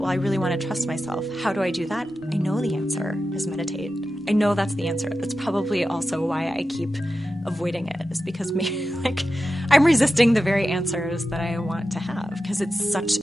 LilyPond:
<<
  \new Staff \with { instrumentName = "Marimba" } { \time 3/4 \key a \lydian \tempo 4 = 82 r8 b'8 r2 | r8 g'8 r2 | r8 b'8 r2 | r2 \tuplet 3/2 { r8 fis'4 } |
r2 \tuplet 3/2 { r8 fis'4 } | r2 \tuplet 3/2 { r8 gis'4 } | }
  \new Staff \with { instrumentName = "Marimba" } { \time 3/4 \key a \lydian cis16 e'8 e'16 b16 e'16 b'16 e'16 b16 e'16 dis'16 e'16 | dis16 d'8 d'16 g16 d'16 g'16 d'16 g16 d'16 c'16 d'16 | a,16 cis'8 cis'16 b16 cis'16 b'16 cis'16 b16 cis'16 b16 cis'16 | \tuplet 3/2 { a,8 e8 fis8 e8 fis8 e8 fis4 cis'8 } |
\tuplet 3/2 { fis,8 cis8 fis8 cis8 dis8 cis8 fis4 e'8 } | \tuplet 3/2 { b,8 fis8 gis8 fis8 gis8 fis8 gis4 dis'8 } | }
>>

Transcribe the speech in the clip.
well, I really want to trust myself. How do I do that? I know the answer is meditate. I know that's the answer. That's probably also why I keep avoiding it is because me like I'm resisting the very answers that I want to have because it's such